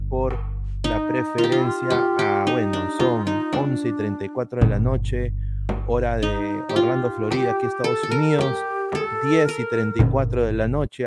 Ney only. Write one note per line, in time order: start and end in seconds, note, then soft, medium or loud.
0.85 1.54 D#4 medium
1.53 2.47 F4 medium
2.46 3.25 D#4 medium
3.25 3.57 D#4 medium
3.55 3.62 D4 medium
3.60 3.67 C4 soft
3.66 4.34 D4 medium
6.22 6.77 D#4 medium
6.76 7.32 F4 medium
7.30 7.87 G4 medium
7.85 8.12 A4 medium
8.11 8.40 A#4 medium
8.39 8.91 G4 medium
8.90 9.47 A4 medium
9.45 9.53 A#4 medium
9.51 9.59 A4 medium
9.57 9.99 A#4 medium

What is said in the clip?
por la preferencia. A, bueno, son 11 y 34 de la noche hora de Orlando, Florida, aquí Estados Unidos, 10 y 34 de la noche.